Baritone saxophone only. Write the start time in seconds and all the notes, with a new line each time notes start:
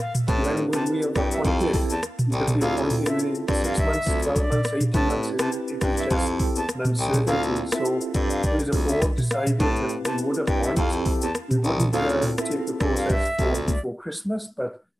0.28 A2
0.73 C3
1.16 G2
1.45 F2
1.90 E2
2.32 C2
2.61 D2
3.48 G2
4.07 D2
4.94 A2
5.39 C3
5.82 G2
6.11 F2
6.56 E2
6.98 C2
7.27 D2
8.15 G2
8.73 D2
9.60 A2
10.05 C3
10.47 G2
10.77 F2
11.22 E2
11.64 C2
11.93 D2
12.81 G2
13.39 D2